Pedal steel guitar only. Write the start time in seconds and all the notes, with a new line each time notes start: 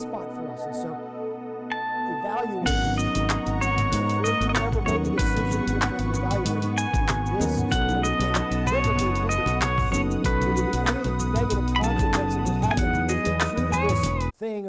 1.72 A5
2.66 F#5
2.98 D#5
3.61 C#5
4.24 D#5
4.49 D#5
4.55 C#5
4.86 C#5
5.18 B4
6.78 G#5
7.72 F#5
8.03 D#5
8.67 C#5
9.29 D#5
9.62 C#5
9.92 C#5
10.26 B4
11.76 B5
11.84 A5
12.71 G#5
12.79 F#5
13.09 D#5
13.74 C#5
14.23 B4